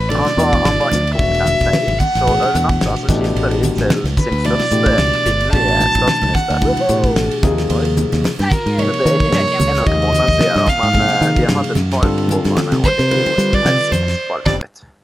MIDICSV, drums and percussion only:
0, 0, Header, 1, 2, 480
1, 0, Start_track
1, 0, Tempo, 541516
1, 1057, Time_signature, 4, 2, 24, 8
1, 12955, End_track
2, 0, Start_track
2, 0, Title_t, "Drums"
2, 91, Note_on_c, 9, 63, 59
2, 101, Note_on_c, 9, 51, 74
2, 179, Note_off_c, 9, 63, 0
2, 189, Note_off_c, 9, 51, 0
2, 220, Note_on_c, 9, 63, 65
2, 235, Note_on_c, 9, 51, 54
2, 236, Note_on_c, 9, 38, 30
2, 309, Note_off_c, 9, 63, 0
2, 323, Note_off_c, 9, 51, 0
2, 325, Note_off_c, 9, 38, 0
2, 342, Note_on_c, 9, 44, 76
2, 430, Note_off_c, 9, 44, 0
2, 469, Note_on_c, 9, 36, 73
2, 472, Note_on_c, 9, 51, 55
2, 557, Note_off_c, 9, 36, 0
2, 561, Note_off_c, 9, 51, 0
2, 578, Note_on_c, 9, 51, 76
2, 580, Note_on_c, 9, 38, 104
2, 666, Note_off_c, 9, 51, 0
2, 668, Note_off_c, 9, 38, 0
2, 714, Note_on_c, 9, 51, 56
2, 803, Note_off_c, 9, 51, 0
2, 811, Note_on_c, 9, 64, 64
2, 816, Note_on_c, 9, 44, 83
2, 818, Note_on_c, 9, 38, 31
2, 900, Note_off_c, 9, 64, 0
2, 905, Note_off_c, 9, 44, 0
2, 907, Note_off_c, 9, 38, 0
2, 951, Note_on_c, 9, 51, 58
2, 1040, Note_off_c, 9, 51, 0
2, 1057, Note_on_c, 9, 36, 98
2, 1057, Note_on_c, 9, 51, 75
2, 1145, Note_off_c, 9, 36, 0
2, 1146, Note_off_c, 9, 51, 0
2, 1191, Note_on_c, 9, 51, 59
2, 1280, Note_off_c, 9, 51, 0
2, 1293, Note_on_c, 9, 63, 53
2, 1293, Note_on_c, 9, 64, 52
2, 1297, Note_on_c, 9, 44, 79
2, 1381, Note_off_c, 9, 63, 0
2, 1381, Note_off_c, 9, 64, 0
2, 1386, Note_off_c, 9, 44, 0
2, 1427, Note_on_c, 9, 63, 61
2, 1428, Note_on_c, 9, 36, 63
2, 1429, Note_on_c, 9, 51, 56
2, 1430, Note_on_c, 9, 38, 30
2, 1515, Note_off_c, 9, 63, 0
2, 1516, Note_off_c, 9, 36, 0
2, 1517, Note_off_c, 9, 51, 0
2, 1519, Note_off_c, 9, 38, 0
2, 1535, Note_on_c, 9, 51, 74
2, 1535, Note_on_c, 9, 64, 62
2, 1537, Note_on_c, 9, 38, 97
2, 1624, Note_off_c, 9, 51, 0
2, 1624, Note_off_c, 9, 64, 0
2, 1625, Note_off_c, 9, 38, 0
2, 1665, Note_on_c, 9, 51, 60
2, 1668, Note_on_c, 9, 63, 67
2, 1753, Note_off_c, 9, 51, 0
2, 1757, Note_off_c, 9, 63, 0
2, 1770, Note_on_c, 9, 44, 79
2, 1774, Note_on_c, 9, 36, 83
2, 1781, Note_on_c, 9, 64, 64
2, 1858, Note_off_c, 9, 44, 0
2, 1863, Note_off_c, 9, 36, 0
2, 1870, Note_off_c, 9, 64, 0
2, 1907, Note_on_c, 9, 51, 60
2, 1909, Note_on_c, 9, 38, 30
2, 1995, Note_off_c, 9, 51, 0
2, 1997, Note_off_c, 9, 38, 0
2, 2016, Note_on_c, 9, 36, 74
2, 2017, Note_on_c, 9, 51, 84
2, 2024, Note_on_c, 9, 63, 54
2, 2105, Note_off_c, 9, 36, 0
2, 2106, Note_off_c, 9, 51, 0
2, 2113, Note_off_c, 9, 63, 0
2, 2149, Note_on_c, 9, 51, 56
2, 2159, Note_on_c, 9, 63, 64
2, 2238, Note_off_c, 9, 51, 0
2, 2247, Note_off_c, 9, 63, 0
2, 2258, Note_on_c, 9, 44, 81
2, 2347, Note_off_c, 9, 44, 0
2, 2385, Note_on_c, 9, 51, 63
2, 2388, Note_on_c, 9, 36, 75
2, 2473, Note_off_c, 9, 51, 0
2, 2477, Note_off_c, 9, 36, 0
2, 2492, Note_on_c, 9, 51, 78
2, 2494, Note_on_c, 9, 38, 97
2, 2581, Note_off_c, 9, 51, 0
2, 2582, Note_off_c, 9, 38, 0
2, 2626, Note_on_c, 9, 51, 63
2, 2715, Note_off_c, 9, 51, 0
2, 2736, Note_on_c, 9, 36, 107
2, 2736, Note_on_c, 9, 44, 84
2, 2738, Note_on_c, 9, 38, 30
2, 2747, Note_on_c, 9, 64, 64
2, 2825, Note_off_c, 9, 36, 0
2, 2825, Note_off_c, 9, 44, 0
2, 2826, Note_off_c, 9, 38, 0
2, 2836, Note_off_c, 9, 64, 0
2, 2871, Note_on_c, 9, 51, 55
2, 2873, Note_on_c, 9, 38, 28
2, 2960, Note_off_c, 9, 51, 0
2, 2962, Note_off_c, 9, 38, 0
2, 2982, Note_on_c, 9, 51, 70
2, 3070, Note_off_c, 9, 51, 0
2, 3112, Note_on_c, 9, 51, 58
2, 3201, Note_off_c, 9, 51, 0
2, 3215, Note_on_c, 9, 44, 76
2, 3222, Note_on_c, 9, 63, 55
2, 3222, Note_on_c, 9, 64, 61
2, 3303, Note_off_c, 9, 44, 0
2, 3311, Note_off_c, 9, 63, 0
2, 3311, Note_off_c, 9, 64, 0
2, 3350, Note_on_c, 9, 51, 53
2, 3352, Note_on_c, 9, 38, 29
2, 3355, Note_on_c, 9, 63, 73
2, 3439, Note_off_c, 9, 51, 0
2, 3440, Note_off_c, 9, 38, 0
2, 3443, Note_off_c, 9, 63, 0
2, 3458, Note_on_c, 9, 51, 77
2, 3460, Note_on_c, 9, 38, 97
2, 3460, Note_on_c, 9, 64, 66
2, 3546, Note_off_c, 9, 51, 0
2, 3548, Note_off_c, 9, 38, 0
2, 3549, Note_off_c, 9, 64, 0
2, 3593, Note_on_c, 9, 51, 56
2, 3595, Note_on_c, 9, 38, 31
2, 3597, Note_on_c, 9, 63, 71
2, 3682, Note_off_c, 9, 51, 0
2, 3684, Note_off_c, 9, 38, 0
2, 3685, Note_off_c, 9, 63, 0
2, 3698, Note_on_c, 9, 44, 76
2, 3699, Note_on_c, 9, 36, 85
2, 3707, Note_on_c, 9, 64, 69
2, 3787, Note_off_c, 9, 44, 0
2, 3788, Note_off_c, 9, 36, 0
2, 3795, Note_off_c, 9, 64, 0
2, 3831, Note_on_c, 9, 51, 53
2, 3919, Note_off_c, 9, 51, 0
2, 3940, Note_on_c, 9, 51, 73
2, 3946, Note_on_c, 9, 63, 63
2, 4029, Note_off_c, 9, 51, 0
2, 4034, Note_off_c, 9, 63, 0
2, 4071, Note_on_c, 9, 51, 53
2, 4072, Note_on_c, 9, 38, 30
2, 4076, Note_on_c, 9, 63, 78
2, 4159, Note_off_c, 9, 51, 0
2, 4161, Note_off_c, 9, 38, 0
2, 4165, Note_off_c, 9, 63, 0
2, 4173, Note_on_c, 9, 44, 75
2, 4261, Note_off_c, 9, 44, 0
2, 4306, Note_on_c, 9, 51, 57
2, 4310, Note_on_c, 9, 36, 81
2, 4395, Note_off_c, 9, 51, 0
2, 4399, Note_off_c, 9, 36, 0
2, 4413, Note_on_c, 9, 51, 79
2, 4415, Note_on_c, 9, 38, 101
2, 4502, Note_off_c, 9, 51, 0
2, 4504, Note_off_c, 9, 38, 0
2, 4550, Note_on_c, 9, 51, 57
2, 4639, Note_off_c, 9, 51, 0
2, 4658, Note_on_c, 9, 44, 84
2, 4660, Note_on_c, 9, 38, 31
2, 4747, Note_off_c, 9, 44, 0
2, 4749, Note_off_c, 9, 38, 0
2, 4791, Note_on_c, 9, 51, 56
2, 4879, Note_off_c, 9, 51, 0
2, 4899, Note_on_c, 9, 51, 70
2, 4902, Note_on_c, 9, 36, 106
2, 4987, Note_off_c, 9, 51, 0
2, 4990, Note_off_c, 9, 36, 0
2, 5036, Note_on_c, 9, 51, 58
2, 5124, Note_off_c, 9, 51, 0
2, 5142, Note_on_c, 9, 44, 79
2, 5145, Note_on_c, 9, 63, 73
2, 5231, Note_off_c, 9, 44, 0
2, 5233, Note_off_c, 9, 63, 0
2, 5275, Note_on_c, 9, 63, 77
2, 5276, Note_on_c, 9, 36, 61
2, 5277, Note_on_c, 9, 51, 57
2, 5363, Note_off_c, 9, 63, 0
2, 5365, Note_off_c, 9, 36, 0
2, 5366, Note_off_c, 9, 51, 0
2, 5384, Note_on_c, 9, 64, 71
2, 5385, Note_on_c, 9, 51, 75
2, 5387, Note_on_c, 9, 38, 100
2, 5472, Note_off_c, 9, 64, 0
2, 5474, Note_off_c, 9, 51, 0
2, 5476, Note_off_c, 9, 38, 0
2, 5510, Note_on_c, 9, 63, 79
2, 5520, Note_on_c, 9, 51, 61
2, 5599, Note_off_c, 9, 63, 0
2, 5609, Note_off_c, 9, 51, 0
2, 5626, Note_on_c, 9, 64, 79
2, 5628, Note_on_c, 9, 36, 86
2, 5634, Note_on_c, 9, 44, 79
2, 5714, Note_off_c, 9, 64, 0
2, 5716, Note_off_c, 9, 36, 0
2, 5723, Note_off_c, 9, 44, 0
2, 5763, Note_on_c, 9, 51, 61
2, 5852, Note_off_c, 9, 51, 0
2, 5864, Note_on_c, 9, 63, 73
2, 5867, Note_on_c, 9, 36, 77
2, 5870, Note_on_c, 9, 51, 80
2, 5953, Note_off_c, 9, 63, 0
2, 5956, Note_off_c, 9, 36, 0
2, 5959, Note_off_c, 9, 51, 0
2, 5998, Note_on_c, 9, 63, 74
2, 6001, Note_on_c, 9, 51, 59
2, 6087, Note_off_c, 9, 63, 0
2, 6090, Note_off_c, 9, 51, 0
2, 6104, Note_on_c, 9, 44, 84
2, 6193, Note_off_c, 9, 44, 0
2, 6238, Note_on_c, 9, 36, 75
2, 6239, Note_on_c, 9, 51, 64
2, 6326, Note_off_c, 9, 36, 0
2, 6327, Note_off_c, 9, 51, 0
2, 6348, Note_on_c, 9, 51, 81
2, 6350, Note_on_c, 9, 38, 100
2, 6437, Note_off_c, 9, 51, 0
2, 6438, Note_off_c, 9, 38, 0
2, 6483, Note_on_c, 9, 51, 63
2, 6571, Note_off_c, 9, 51, 0
2, 6586, Note_on_c, 9, 64, 75
2, 6587, Note_on_c, 9, 36, 100
2, 6589, Note_on_c, 9, 44, 82
2, 6591, Note_on_c, 9, 38, 33
2, 6675, Note_off_c, 9, 36, 0
2, 6675, Note_off_c, 9, 64, 0
2, 6678, Note_off_c, 9, 44, 0
2, 6679, Note_off_c, 9, 38, 0
2, 6721, Note_on_c, 9, 51, 57
2, 6723, Note_on_c, 9, 38, 28
2, 6809, Note_off_c, 9, 51, 0
2, 6811, Note_off_c, 9, 38, 0
2, 6823, Note_on_c, 9, 51, 81
2, 6911, Note_off_c, 9, 51, 0
2, 6958, Note_on_c, 9, 51, 59
2, 7047, Note_off_c, 9, 51, 0
2, 7064, Note_on_c, 9, 44, 80
2, 7068, Note_on_c, 9, 63, 66
2, 7068, Note_on_c, 9, 64, 65
2, 7153, Note_off_c, 9, 44, 0
2, 7157, Note_off_c, 9, 63, 0
2, 7157, Note_off_c, 9, 64, 0
2, 7200, Note_on_c, 9, 63, 75
2, 7203, Note_on_c, 9, 51, 56
2, 7205, Note_on_c, 9, 38, 31
2, 7289, Note_off_c, 9, 63, 0
2, 7292, Note_off_c, 9, 51, 0
2, 7294, Note_off_c, 9, 38, 0
2, 7306, Note_on_c, 9, 64, 67
2, 7314, Note_on_c, 9, 51, 75
2, 7316, Note_on_c, 9, 38, 99
2, 7395, Note_off_c, 9, 64, 0
2, 7403, Note_off_c, 9, 51, 0
2, 7404, Note_off_c, 9, 38, 0
2, 7439, Note_on_c, 9, 63, 75
2, 7443, Note_on_c, 9, 51, 56
2, 7445, Note_on_c, 9, 38, 30
2, 7528, Note_off_c, 9, 63, 0
2, 7532, Note_off_c, 9, 51, 0
2, 7534, Note_off_c, 9, 38, 0
2, 7542, Note_on_c, 9, 64, 70
2, 7548, Note_on_c, 9, 36, 86
2, 7552, Note_on_c, 9, 44, 83
2, 7631, Note_off_c, 9, 64, 0
2, 7637, Note_off_c, 9, 36, 0
2, 7641, Note_off_c, 9, 44, 0
2, 7680, Note_on_c, 9, 51, 55
2, 7769, Note_off_c, 9, 51, 0
2, 7785, Note_on_c, 9, 63, 66
2, 7791, Note_on_c, 9, 51, 71
2, 7874, Note_off_c, 9, 63, 0
2, 7879, Note_off_c, 9, 51, 0
2, 7920, Note_on_c, 9, 51, 56
2, 8009, Note_off_c, 9, 51, 0
2, 8030, Note_on_c, 9, 44, 77
2, 8118, Note_off_c, 9, 44, 0
2, 8157, Note_on_c, 9, 36, 79
2, 8157, Note_on_c, 9, 51, 58
2, 8246, Note_off_c, 9, 36, 0
2, 8246, Note_off_c, 9, 51, 0
2, 8264, Note_on_c, 9, 51, 75
2, 8266, Note_on_c, 9, 38, 103
2, 8353, Note_off_c, 9, 51, 0
2, 8355, Note_off_c, 9, 38, 0
2, 8399, Note_on_c, 9, 51, 56
2, 8488, Note_off_c, 9, 51, 0
2, 8507, Note_on_c, 9, 64, 66
2, 8511, Note_on_c, 9, 44, 86
2, 8595, Note_off_c, 9, 64, 0
2, 8599, Note_off_c, 9, 44, 0
2, 8644, Note_on_c, 9, 51, 55
2, 8645, Note_on_c, 9, 38, 29
2, 8732, Note_off_c, 9, 51, 0
2, 8734, Note_off_c, 9, 38, 0
2, 8745, Note_on_c, 9, 36, 101
2, 8748, Note_on_c, 9, 51, 71
2, 8834, Note_off_c, 9, 36, 0
2, 8836, Note_off_c, 9, 51, 0
2, 8881, Note_on_c, 9, 51, 54
2, 8970, Note_off_c, 9, 51, 0
2, 8977, Note_on_c, 9, 63, 55
2, 8977, Note_on_c, 9, 64, 55
2, 8990, Note_on_c, 9, 44, 80
2, 9066, Note_off_c, 9, 63, 0
2, 9066, Note_off_c, 9, 64, 0
2, 9078, Note_off_c, 9, 44, 0
2, 9108, Note_on_c, 9, 63, 65
2, 9116, Note_on_c, 9, 36, 63
2, 9120, Note_on_c, 9, 51, 55
2, 9196, Note_off_c, 9, 63, 0
2, 9204, Note_off_c, 9, 36, 0
2, 9208, Note_off_c, 9, 51, 0
2, 9212, Note_on_c, 9, 64, 61
2, 9223, Note_on_c, 9, 51, 72
2, 9225, Note_on_c, 9, 38, 95
2, 9300, Note_off_c, 9, 64, 0
2, 9312, Note_off_c, 9, 51, 0
2, 9314, Note_off_c, 9, 38, 0
2, 9346, Note_on_c, 9, 63, 68
2, 9360, Note_on_c, 9, 51, 57
2, 9362, Note_on_c, 9, 38, 32
2, 9434, Note_off_c, 9, 63, 0
2, 9449, Note_off_c, 9, 51, 0
2, 9450, Note_off_c, 9, 38, 0
2, 9454, Note_on_c, 9, 64, 64
2, 9463, Note_on_c, 9, 36, 83
2, 9468, Note_on_c, 9, 44, 81
2, 9543, Note_off_c, 9, 64, 0
2, 9552, Note_off_c, 9, 36, 0
2, 9556, Note_off_c, 9, 44, 0
2, 9599, Note_on_c, 9, 51, 57
2, 9687, Note_off_c, 9, 51, 0
2, 9692, Note_on_c, 9, 63, 58
2, 9702, Note_on_c, 9, 36, 76
2, 9703, Note_on_c, 9, 51, 76
2, 9781, Note_off_c, 9, 63, 0
2, 9791, Note_off_c, 9, 36, 0
2, 9792, Note_off_c, 9, 51, 0
2, 9827, Note_on_c, 9, 63, 64
2, 9838, Note_on_c, 9, 51, 62
2, 9915, Note_off_c, 9, 63, 0
2, 9926, Note_off_c, 9, 51, 0
2, 9944, Note_on_c, 9, 44, 85
2, 10033, Note_off_c, 9, 44, 0
2, 10073, Note_on_c, 9, 36, 79
2, 10076, Note_on_c, 9, 51, 66
2, 10162, Note_off_c, 9, 36, 0
2, 10164, Note_off_c, 9, 51, 0
2, 10180, Note_on_c, 9, 51, 84
2, 10182, Note_on_c, 9, 38, 109
2, 10269, Note_off_c, 9, 51, 0
2, 10270, Note_off_c, 9, 38, 0
2, 10317, Note_on_c, 9, 51, 68
2, 10406, Note_off_c, 9, 51, 0
2, 10418, Note_on_c, 9, 64, 59
2, 10422, Note_on_c, 9, 44, 86
2, 10424, Note_on_c, 9, 38, 32
2, 10506, Note_off_c, 9, 64, 0
2, 10511, Note_off_c, 9, 44, 0
2, 10512, Note_off_c, 9, 38, 0
2, 10561, Note_on_c, 9, 51, 60
2, 10563, Note_on_c, 9, 38, 30
2, 10649, Note_off_c, 9, 51, 0
2, 10651, Note_off_c, 9, 38, 0
2, 10661, Note_on_c, 9, 36, 104
2, 10662, Note_on_c, 9, 51, 79
2, 10750, Note_off_c, 9, 36, 0
2, 10751, Note_off_c, 9, 51, 0
2, 10794, Note_on_c, 9, 51, 64
2, 10882, Note_off_c, 9, 51, 0
2, 10894, Note_on_c, 9, 63, 56
2, 10894, Note_on_c, 9, 64, 55
2, 10906, Note_on_c, 9, 44, 81
2, 10982, Note_off_c, 9, 63, 0
2, 10982, Note_off_c, 9, 64, 0
2, 10995, Note_off_c, 9, 44, 0
2, 11032, Note_on_c, 9, 63, 63
2, 11036, Note_on_c, 9, 51, 61
2, 11038, Note_on_c, 9, 38, 29
2, 11120, Note_off_c, 9, 63, 0
2, 11125, Note_off_c, 9, 51, 0
2, 11127, Note_off_c, 9, 38, 0
2, 11138, Note_on_c, 9, 64, 64
2, 11139, Note_on_c, 9, 51, 77
2, 11140, Note_on_c, 9, 38, 97
2, 11227, Note_off_c, 9, 51, 0
2, 11227, Note_off_c, 9, 64, 0
2, 11229, Note_off_c, 9, 38, 0
2, 11273, Note_on_c, 9, 51, 65
2, 11274, Note_on_c, 9, 38, 33
2, 11274, Note_on_c, 9, 63, 68
2, 11361, Note_off_c, 9, 51, 0
2, 11363, Note_off_c, 9, 38, 0
2, 11363, Note_off_c, 9, 63, 0
2, 11380, Note_on_c, 9, 36, 86
2, 11382, Note_on_c, 9, 44, 78
2, 11384, Note_on_c, 9, 64, 65
2, 11468, Note_off_c, 9, 36, 0
2, 11471, Note_off_c, 9, 44, 0
2, 11472, Note_off_c, 9, 64, 0
2, 11514, Note_on_c, 9, 51, 61
2, 11515, Note_on_c, 9, 38, 31
2, 11602, Note_off_c, 9, 51, 0
2, 11604, Note_off_c, 9, 38, 0
2, 11623, Note_on_c, 9, 51, 82
2, 11623, Note_on_c, 9, 63, 59
2, 11711, Note_off_c, 9, 51, 0
2, 11712, Note_off_c, 9, 63, 0
2, 11755, Note_on_c, 9, 51, 57
2, 11756, Note_on_c, 9, 63, 70
2, 11844, Note_off_c, 9, 51, 0
2, 11845, Note_off_c, 9, 63, 0
2, 11863, Note_on_c, 9, 44, 80
2, 11952, Note_off_c, 9, 44, 0
2, 11994, Note_on_c, 9, 36, 80
2, 12000, Note_on_c, 9, 51, 59
2, 12083, Note_off_c, 9, 36, 0
2, 12088, Note_off_c, 9, 51, 0
2, 12106, Note_on_c, 9, 51, 73
2, 12107, Note_on_c, 9, 38, 100
2, 12194, Note_off_c, 9, 51, 0
2, 12196, Note_off_c, 9, 38, 0
2, 12237, Note_on_c, 9, 51, 64
2, 12325, Note_off_c, 9, 51, 0
2, 12340, Note_on_c, 9, 64, 69
2, 12346, Note_on_c, 9, 44, 88
2, 12429, Note_off_c, 9, 64, 0
2, 12435, Note_off_c, 9, 44, 0
2, 12481, Note_on_c, 9, 51, 54
2, 12483, Note_on_c, 9, 38, 31
2, 12570, Note_off_c, 9, 51, 0
2, 12571, Note_off_c, 9, 38, 0
2, 12820, Note_on_c, 9, 36, 89
2, 12820, Note_on_c, 9, 64, 89
2, 12826, Note_on_c, 9, 38, 84
2, 12909, Note_off_c, 9, 36, 0
2, 12909, Note_off_c, 9, 64, 0
2, 12914, Note_off_c, 9, 38, 0
2, 12955, End_track
0, 0, End_of_file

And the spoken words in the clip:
Han var, han var inkompetent, sier de. Så over natta så skifta de til sin første kvinnelige statsminister. Oi. Seier! Det, er, Det hørte jeg er noen sånn. måneder siden, da, men uh, de har hatt et valg pågående, og det er jo et helsikens valg, vet du.